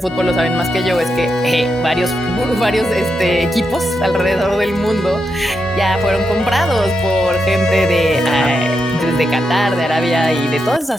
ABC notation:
X:1
M:3/4
L:1/8
Q:1/4=67
K:B
V:1 name="Violin"
f2 g f3 | e2 B3 z | e2 f e3 | d2 B2 d2 |]
V:2 name="Violin"
D F B2 G F | c B3 G2 | F G A2 c2 | B A G2 F G |]
V:3 name="Viola"
F D F D F D | B G B G B G | c A c A c A | D F D F D F |]
V:4 name="Cello" clef=bass
B,,2 B,,2 B,,2 | E,,2 E,,2 E,,2 | F,,2 F,,2 F,,2 | B,,2 B,,2 B,,2 |]